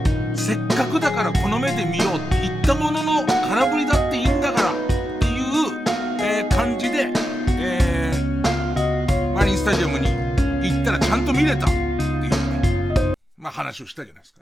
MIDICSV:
0, 0, Header, 1, 6, 480
1, 0, Start_track
1, 0, Tempo, 645161
1, 43, Time_signature, 4, 2, 24, 8
1, 9778, End_track
2, 0, Start_track
2, 0, Title_t, "Felt piano"
2, 0, Program_c, 0, 0
2, 2446, Note_on_c, 0, 78, 95
2, 2668, Note_off_c, 0, 78, 0
2, 2685, Note_on_c, 0, 77, 73
2, 2930, Note_on_c, 0, 75, 83
2, 2931, Note_off_c, 0, 77, 0
2, 3174, Note_off_c, 0, 75, 0
2, 3177, Note_on_c, 0, 73, 73
2, 3417, Note_off_c, 0, 73, 0
2, 3419, Note_on_c, 0, 71, 64
2, 3747, Note_off_c, 0, 71, 0
2, 4370, Note_on_c, 0, 77, 87
2, 4613, Note_off_c, 0, 77, 0
2, 4613, Note_on_c, 0, 75, 75
2, 4848, Note_on_c, 0, 73, 67
2, 4855, Note_off_c, 0, 75, 0
2, 5536, Note_off_c, 0, 73, 0
2, 6286, Note_on_c, 0, 77, 87
2, 6519, Note_on_c, 0, 75, 78
2, 6532, Note_off_c, 0, 77, 0
2, 6760, Note_on_c, 0, 73, 82
2, 6768, Note_off_c, 0, 75, 0
2, 6999, Note_on_c, 0, 71, 67
2, 7008, Note_off_c, 0, 73, 0
2, 7240, Note_on_c, 0, 70, 60
2, 7248, Note_off_c, 0, 71, 0
2, 7576, Note_off_c, 0, 70, 0
2, 9597, Note_on_c, 0, 75, 57
2, 9646, Note_off_c, 0, 75, 0
2, 9647, Note_on_c, 0, 72, 89
2, 9778, Note_off_c, 0, 72, 0
2, 9778, End_track
3, 0, Start_track
3, 0, Title_t, "Clean electric guitar"
3, 0, Program_c, 1, 27
3, 42, Note_on_c, 1, 63, 69
3, 274, Note_off_c, 1, 63, 0
3, 283, Note_on_c, 1, 63, 60
3, 523, Note_off_c, 1, 63, 0
3, 523, Note_on_c, 1, 66, 66
3, 757, Note_off_c, 1, 66, 0
3, 760, Note_on_c, 1, 68, 65
3, 998, Note_off_c, 1, 68, 0
3, 1001, Note_on_c, 1, 66, 74
3, 1239, Note_off_c, 1, 66, 0
3, 1242, Note_on_c, 1, 65, 68
3, 1477, Note_on_c, 1, 63, 70
3, 1482, Note_off_c, 1, 65, 0
3, 1720, Note_off_c, 1, 63, 0
3, 1720, Note_on_c, 1, 66, 68
3, 1960, Note_on_c, 1, 63, 74
3, 1962, Note_off_c, 1, 66, 0
3, 2188, Note_off_c, 1, 63, 0
3, 2197, Note_on_c, 1, 63, 65
3, 2436, Note_on_c, 1, 66, 75
3, 2440, Note_off_c, 1, 63, 0
3, 2674, Note_off_c, 1, 66, 0
3, 2677, Note_on_c, 1, 68, 65
3, 2915, Note_off_c, 1, 68, 0
3, 2918, Note_on_c, 1, 66, 73
3, 3155, Note_off_c, 1, 66, 0
3, 3158, Note_on_c, 1, 65, 66
3, 3398, Note_on_c, 1, 63, 72
3, 3401, Note_off_c, 1, 65, 0
3, 3638, Note_on_c, 1, 66, 68
3, 3641, Note_off_c, 1, 63, 0
3, 3877, Note_on_c, 1, 63, 71
3, 3881, Note_off_c, 1, 66, 0
3, 4111, Note_off_c, 1, 63, 0
3, 4120, Note_on_c, 1, 63, 68
3, 4359, Note_on_c, 1, 66, 68
3, 4361, Note_off_c, 1, 63, 0
3, 4601, Note_off_c, 1, 66, 0
3, 4604, Note_on_c, 1, 68, 64
3, 4836, Note_off_c, 1, 68, 0
3, 4839, Note_on_c, 1, 66, 73
3, 5079, Note_off_c, 1, 66, 0
3, 5082, Note_on_c, 1, 65, 66
3, 5320, Note_on_c, 1, 63, 74
3, 5322, Note_off_c, 1, 65, 0
3, 5562, Note_off_c, 1, 63, 0
3, 5564, Note_on_c, 1, 66, 61
3, 5802, Note_on_c, 1, 61, 69
3, 5803, Note_off_c, 1, 66, 0
3, 6033, Note_off_c, 1, 61, 0
3, 6042, Note_on_c, 1, 61, 67
3, 6282, Note_off_c, 1, 61, 0
3, 6282, Note_on_c, 1, 65, 69
3, 6517, Note_off_c, 1, 65, 0
3, 6520, Note_on_c, 1, 66, 68
3, 6754, Note_off_c, 1, 66, 0
3, 6757, Note_on_c, 1, 65, 77
3, 7000, Note_off_c, 1, 65, 0
3, 7000, Note_on_c, 1, 63, 66
3, 7235, Note_off_c, 1, 63, 0
3, 7238, Note_on_c, 1, 61, 70
3, 7476, Note_on_c, 1, 65, 61
3, 7480, Note_off_c, 1, 61, 0
3, 7719, Note_off_c, 1, 65, 0
3, 7719, Note_on_c, 1, 61, 78
3, 7950, Note_off_c, 1, 61, 0
3, 7959, Note_on_c, 1, 61, 69
3, 8199, Note_on_c, 1, 65, 71
3, 8201, Note_off_c, 1, 61, 0
3, 8435, Note_off_c, 1, 65, 0
3, 8438, Note_on_c, 1, 66, 68
3, 8676, Note_off_c, 1, 66, 0
3, 8679, Note_on_c, 1, 65, 80
3, 8919, Note_on_c, 1, 63, 71
3, 8921, Note_off_c, 1, 65, 0
3, 9154, Note_off_c, 1, 63, 0
3, 9157, Note_on_c, 1, 61, 73
3, 9399, Note_on_c, 1, 65, 66
3, 9400, Note_off_c, 1, 61, 0
3, 9641, Note_off_c, 1, 65, 0
3, 9641, Note_on_c, 1, 63, 71
3, 9778, Note_off_c, 1, 63, 0
3, 9778, End_track
4, 0, Start_track
4, 0, Title_t, "Ambient pad"
4, 0, Program_c, 2, 92
4, 0, Note_on_c, 2, 46, 63
4, 0, Note_on_c, 2, 51, 72
4, 0, Note_on_c, 2, 54, 71
4, 0, Note_on_c, 2, 61, 64
4, 1933, Note_off_c, 2, 51, 0
4, 1935, Note_off_c, 2, 46, 0
4, 1935, Note_off_c, 2, 54, 0
4, 1935, Note_off_c, 2, 61, 0
4, 1967, Note_on_c, 2, 56, 72
4, 1967, Note_on_c, 2, 59, 65
4, 1969, Note_on_c, 2, 63, 79
4, 5776, Note_off_c, 2, 63, 0
4, 5801, Note_on_c, 2, 49, 70
4, 5801, Note_on_c, 2, 77, 70
4, 9612, Note_off_c, 2, 49, 0
4, 9612, Note_off_c, 2, 77, 0
4, 9615, Note_off_c, 2, 56, 0
4, 9615, Note_off_c, 2, 59, 0
4, 9644, Note_on_c, 2, 68, 72
4, 9645, Note_on_c, 2, 51, 72
4, 9645, Note_on_c, 2, 63, 63
4, 9648, Note_on_c, 2, 60, 66
4, 9778, Note_off_c, 2, 51, 0
4, 9778, Note_off_c, 2, 60, 0
4, 9778, Note_off_c, 2, 63, 0
4, 9778, Note_off_c, 2, 68, 0
4, 9778, End_track
5, 0, Start_track
5, 0, Title_t, "Picked electric bass"
5, 0, Program_c, 3, 34
5, 5805, Note_on_c, 3, 37, 77
5, 6015, Note_off_c, 3, 37, 0
5, 6041, Note_on_c, 3, 37, 84
5, 6253, Note_off_c, 3, 37, 0
5, 6281, Note_on_c, 3, 37, 82
5, 6493, Note_off_c, 3, 37, 0
5, 6520, Note_on_c, 3, 37, 82
5, 6733, Note_off_c, 3, 37, 0
5, 6761, Note_on_c, 3, 37, 82
5, 6973, Note_off_c, 3, 37, 0
5, 7002, Note_on_c, 3, 37, 74
5, 7214, Note_off_c, 3, 37, 0
5, 7242, Note_on_c, 3, 37, 81
5, 7454, Note_off_c, 3, 37, 0
5, 7480, Note_on_c, 3, 35, 87
5, 7693, Note_off_c, 3, 35, 0
5, 7722, Note_on_c, 3, 37, 81
5, 7933, Note_off_c, 3, 37, 0
5, 7963, Note_on_c, 3, 37, 78
5, 8174, Note_off_c, 3, 37, 0
5, 8203, Note_on_c, 3, 37, 89
5, 8414, Note_off_c, 3, 37, 0
5, 8444, Note_on_c, 3, 37, 81
5, 8654, Note_off_c, 3, 37, 0
5, 8682, Note_on_c, 3, 37, 93
5, 8893, Note_off_c, 3, 37, 0
5, 8921, Note_on_c, 3, 37, 84
5, 9133, Note_off_c, 3, 37, 0
5, 9162, Note_on_c, 3, 37, 83
5, 9374, Note_off_c, 3, 37, 0
5, 9401, Note_on_c, 3, 30, 83
5, 9613, Note_off_c, 3, 30, 0
5, 9643, Note_on_c, 3, 29, 80
5, 9778, Note_off_c, 3, 29, 0
5, 9778, End_track
6, 0, Start_track
6, 0, Title_t, "Drums"
6, 37, Note_on_c, 9, 42, 55
6, 41, Note_on_c, 9, 36, 98
6, 111, Note_off_c, 9, 42, 0
6, 115, Note_off_c, 9, 36, 0
6, 279, Note_on_c, 9, 42, 49
6, 354, Note_off_c, 9, 42, 0
6, 519, Note_on_c, 9, 38, 98
6, 522, Note_on_c, 9, 42, 62
6, 593, Note_off_c, 9, 38, 0
6, 596, Note_off_c, 9, 42, 0
6, 759, Note_on_c, 9, 42, 38
6, 833, Note_off_c, 9, 42, 0
6, 1001, Note_on_c, 9, 42, 60
6, 1004, Note_on_c, 9, 36, 94
6, 1075, Note_off_c, 9, 42, 0
6, 1079, Note_off_c, 9, 36, 0
6, 1244, Note_on_c, 9, 42, 48
6, 1318, Note_off_c, 9, 42, 0
6, 1483, Note_on_c, 9, 38, 91
6, 1484, Note_on_c, 9, 42, 64
6, 1558, Note_off_c, 9, 38, 0
6, 1558, Note_off_c, 9, 42, 0
6, 1722, Note_on_c, 9, 36, 75
6, 1724, Note_on_c, 9, 42, 41
6, 1797, Note_off_c, 9, 36, 0
6, 1799, Note_off_c, 9, 42, 0
6, 1962, Note_on_c, 9, 42, 56
6, 1964, Note_on_c, 9, 36, 103
6, 2037, Note_off_c, 9, 42, 0
6, 2038, Note_off_c, 9, 36, 0
6, 2206, Note_on_c, 9, 42, 44
6, 2280, Note_off_c, 9, 42, 0
6, 2442, Note_on_c, 9, 38, 102
6, 2445, Note_on_c, 9, 42, 60
6, 2517, Note_off_c, 9, 38, 0
6, 2520, Note_off_c, 9, 42, 0
6, 2684, Note_on_c, 9, 42, 41
6, 2758, Note_off_c, 9, 42, 0
6, 2923, Note_on_c, 9, 42, 60
6, 2925, Note_on_c, 9, 36, 88
6, 2998, Note_off_c, 9, 42, 0
6, 2999, Note_off_c, 9, 36, 0
6, 3165, Note_on_c, 9, 36, 79
6, 3166, Note_on_c, 9, 42, 46
6, 3239, Note_off_c, 9, 36, 0
6, 3240, Note_off_c, 9, 42, 0
6, 3400, Note_on_c, 9, 38, 95
6, 3400, Note_on_c, 9, 42, 68
6, 3474, Note_off_c, 9, 38, 0
6, 3475, Note_off_c, 9, 42, 0
6, 3641, Note_on_c, 9, 36, 67
6, 3644, Note_on_c, 9, 42, 43
6, 3715, Note_off_c, 9, 36, 0
6, 3719, Note_off_c, 9, 42, 0
6, 3882, Note_on_c, 9, 36, 102
6, 3882, Note_on_c, 9, 42, 56
6, 3956, Note_off_c, 9, 36, 0
6, 3956, Note_off_c, 9, 42, 0
6, 4123, Note_on_c, 9, 42, 47
6, 4197, Note_off_c, 9, 42, 0
6, 4361, Note_on_c, 9, 38, 104
6, 4364, Note_on_c, 9, 42, 61
6, 4435, Note_off_c, 9, 38, 0
6, 4438, Note_off_c, 9, 42, 0
6, 4601, Note_on_c, 9, 42, 39
6, 4675, Note_off_c, 9, 42, 0
6, 4840, Note_on_c, 9, 42, 62
6, 4843, Note_on_c, 9, 36, 89
6, 4915, Note_off_c, 9, 42, 0
6, 4918, Note_off_c, 9, 36, 0
6, 5085, Note_on_c, 9, 42, 43
6, 5160, Note_off_c, 9, 42, 0
6, 5318, Note_on_c, 9, 38, 94
6, 5318, Note_on_c, 9, 42, 65
6, 5392, Note_off_c, 9, 38, 0
6, 5393, Note_off_c, 9, 42, 0
6, 5561, Note_on_c, 9, 36, 75
6, 5564, Note_on_c, 9, 42, 43
6, 5635, Note_off_c, 9, 36, 0
6, 5639, Note_off_c, 9, 42, 0
6, 5802, Note_on_c, 9, 36, 96
6, 5802, Note_on_c, 9, 42, 58
6, 5876, Note_off_c, 9, 42, 0
6, 5877, Note_off_c, 9, 36, 0
6, 6044, Note_on_c, 9, 42, 45
6, 6118, Note_off_c, 9, 42, 0
6, 6280, Note_on_c, 9, 38, 93
6, 6283, Note_on_c, 9, 42, 60
6, 6354, Note_off_c, 9, 38, 0
6, 6357, Note_off_c, 9, 42, 0
6, 6523, Note_on_c, 9, 42, 39
6, 6597, Note_off_c, 9, 42, 0
6, 6758, Note_on_c, 9, 42, 61
6, 6762, Note_on_c, 9, 36, 87
6, 6832, Note_off_c, 9, 42, 0
6, 6837, Note_off_c, 9, 36, 0
6, 6999, Note_on_c, 9, 42, 47
6, 7002, Note_on_c, 9, 36, 76
6, 7073, Note_off_c, 9, 42, 0
6, 7076, Note_off_c, 9, 36, 0
6, 7236, Note_on_c, 9, 38, 97
6, 7236, Note_on_c, 9, 42, 63
6, 7310, Note_off_c, 9, 38, 0
6, 7311, Note_off_c, 9, 42, 0
6, 7479, Note_on_c, 9, 36, 70
6, 7481, Note_on_c, 9, 42, 44
6, 7554, Note_off_c, 9, 36, 0
6, 7555, Note_off_c, 9, 42, 0
6, 7718, Note_on_c, 9, 42, 52
6, 7720, Note_on_c, 9, 36, 90
6, 7793, Note_off_c, 9, 42, 0
6, 7795, Note_off_c, 9, 36, 0
6, 7959, Note_on_c, 9, 42, 48
6, 8033, Note_off_c, 9, 42, 0
6, 8193, Note_on_c, 9, 38, 102
6, 8196, Note_on_c, 9, 42, 61
6, 8267, Note_off_c, 9, 38, 0
6, 8271, Note_off_c, 9, 42, 0
6, 8439, Note_on_c, 9, 42, 37
6, 8513, Note_off_c, 9, 42, 0
6, 8678, Note_on_c, 9, 42, 59
6, 8682, Note_on_c, 9, 36, 87
6, 8752, Note_off_c, 9, 42, 0
6, 8756, Note_off_c, 9, 36, 0
6, 8926, Note_on_c, 9, 42, 44
6, 9000, Note_off_c, 9, 42, 0
6, 9164, Note_on_c, 9, 38, 96
6, 9164, Note_on_c, 9, 42, 66
6, 9238, Note_off_c, 9, 38, 0
6, 9239, Note_off_c, 9, 42, 0
6, 9400, Note_on_c, 9, 36, 74
6, 9404, Note_on_c, 9, 42, 44
6, 9474, Note_off_c, 9, 36, 0
6, 9478, Note_off_c, 9, 42, 0
6, 9641, Note_on_c, 9, 42, 52
6, 9642, Note_on_c, 9, 36, 98
6, 9715, Note_off_c, 9, 42, 0
6, 9716, Note_off_c, 9, 36, 0
6, 9778, End_track
0, 0, End_of_file